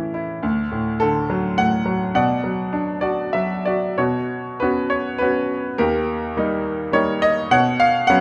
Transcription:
0.00 0.39 A2 soft
0.00 0.45 E3 soft
0.00 0.40 C#4 soft
0.00 0.13 E4 soft
0.00 0.45 C#5 soft
0.00 0.45 E5 medium
0.14 0.42 E4 soft
0.43 2.11 D2 medium
0.71 1.56 A2 soft
1.00 2.12 D3 medium
1.00 1.53 A4 medium
1.30 1.84 F#3 soft
1.58 2.13 A2 soft
1.58 2.11 F#5 medium
1.86 2.14 F#3 soft
2.15 3.95 B2 medium
2.15 3.00 D5 soft
2.15 3.30 F#5 medium
2.44 3.33 F#3 soft
2.73 3.95 D4 soft
3.01 3.66 F#4 soft
3.01 3.35 D5 medium
3.33 3.97 F#3 soft
3.33 3.64 E5 medium
3.65 3.97 F#4 soft
3.65 3.96 D5 medium
3.98 5.74 B2 soft
3.98 4.61 F#4 soft
3.98 4.62 C#5 medium
4.60 5.09 B3 soft
4.60 5.09 C#4 soft
4.60 5.09 F#4 soft
4.60 4.91 B4 medium
4.90 5.18 C#5 medium
5.18 5.67 B3 soft
5.18 5.67 C#4 soft
5.18 5.68 F#4 soft
5.18 5.73 B4 medium
5.78 7.47 D#2 medium
5.78 6.90 G4 soft
5.78 6.89 A#4 medium
6.37 6.82 G3 soft
6.37 6.82 A#3 soft
6.37 6.83 D#4 medium
6.92 7.39 G3 soft
6.92 7.39 A#3 soft
6.92 7.40 D#4 medium
6.92 7.23 C#5 medium
7.22 7.52 D#5 medium
7.51 8.20 B2 medium
7.51 8.20 C#5 medium
7.51 7.79 F#5 medium
7.80 8.10 F5 medium
8.07 8.20 F#3 medium
8.07 8.20 B3 soft
8.07 8.20 C#4 medium
8.07 8.20 F#5 medium

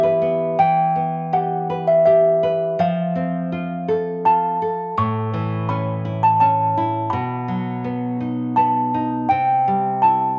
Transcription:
0.00 0.55 E3 medium
0.00 0.21 B3 soft
0.00 0.57 G4 medium
0.00 0.55 B4 medium
0.00 0.62 E5 medium
0.22 0.58 B3 soft
0.59 2.76 E3 medium
0.59 1.35 G5 medium
0.96 2.39 B3 soft
1.33 2.05 G4 soft
1.33 1.90 F#5 medium
1.70 2.42 B4 soft
1.87 1.96 E5 medium
2.06 2.78 G4 soft
2.06 2.82 E5 medium
2.43 2.79 B4 soft
2.79 4.94 F3 medium
2.79 4.30 F5 medium
3.15 4.57 C4 soft
3.52 4.24 F4 soft
3.88 4.61 A4 soft
4.25 4.96 F4 soft
4.25 4.94 A5 medium
4.62 4.97 A4 soft
4.97 7.08 A2 medium
4.97 5.72 C#6 medium
5.34 6.73 E3 soft
5.69 6.40 C#4 soft
5.69 6.19 B5 medium
6.05 6.76 E4 soft
6.23 6.31 A5 medium
6.40 7.10 C#4 medium
6.40 7.08 A5 medium
6.77 7.12 E4 soft
7.10 9.26 B2 medium
7.10 8.60 B5 medium
7.48 8.90 F#3 soft
7.84 8.56 B3 soft
8.20 8.93 D#4 soft
8.56 9.28 B3 soft
8.56 9.32 A5 medium
8.94 9.29 D#4 soft
9.29 10.38 C3 medium
9.29 10.04 G5 medium
9.68 10.38 G3 soft
10.02 10.38 E4 soft
10.02 10.38 A5 medium

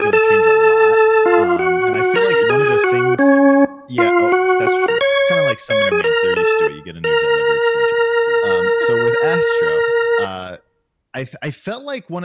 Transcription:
0.02 0.10 G#4 medium
0.13 1.43 A4 loud
1.26 1.56 F4 medium
1.59 1.93 F#4 medium
1.94 2.16 F#4 medium
2.15 2.50 A#4 medium
2.50 2.84 G#4 medium
2.84 3.15 F#4 medium
3.19 3.65 C#4 medium
3.98 4.32 F4 medium
4.32 4.66 F#4 medium
4.67 4.86 F#4 medium
4.88 4.98 A#4 medium
5.01 5.52 C#5 medium
5.70 5.89 C#5 medium
5.91 6.01 G#4 medium
6.04 6.34 A#4 medium
6.36 6.67 A4 medium
7.04 10.24 A#4 medium

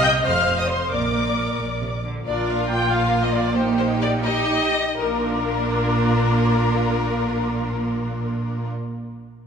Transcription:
0.00 0.18 C2 loud
0.00 0.18 C3 loud
0.00 0.25 D#5 loud
0.00 0.11 G5 loud
0.00 0.11 G6 loud
0.25 0.83 F1 medium
0.25 0.84 F2 medium
0.25 0.91 C5 loud
0.25 0.58 F5 loud
0.25 0.57 F6 loud
0.58 0.69 D#5 medium
0.58 0.69 D#6 medium
0.69 0.91 C5 medium
0.69 0.91 C6 loud
0.91 1.51 A#1 medium
0.91 1.51 A#2 medium
0.91 1.92 A#4 medium
0.91 2.01 D5 medium
0.91 2.01 D6 loud
1.59 2.18 A#1 medium
1.59 1.67 A#2 medium
1.81 1.89 C3 medium
2.04 2.25 D3 medium
2.25 4.72 A#1 medium
2.25 4.72 A#2 medium
2.25 2.86 D4 medium
2.25 3.51 F4 medium
2.25 2.86 A#4 medium
2.25 2.45 D5 medium
2.47 2.68 F5 loud
2.68 2.89 G5 loud
2.89 4.25 A#3 medium
2.89 3.54 A#4 medium
2.89 3.22 F5 loud
3.23 3.33 D#5 medium
3.33 3.55 D5 loud
3.55 4.23 D#4 medium
3.55 4.23 G4 medium
3.55 3.63 C5 loud
3.78 3.86 C5 loud
4.01 4.09 D5 loud
4.24 4.75 D#4 medium
4.24 4.76 D#4 medium
4.24 4.75 G4 medium
4.24 4.76 G4 medium
4.24 4.98 D#5 loud
4.99 8.69 A#1 medium
4.99 8.69 A#2 medium
4.99 8.68 A#3 medium
4.99 8.68 D4 medium
4.99 8.68 F4 medium
4.99 8.68 A#4 loud
4.99 8.69 A#4 medium

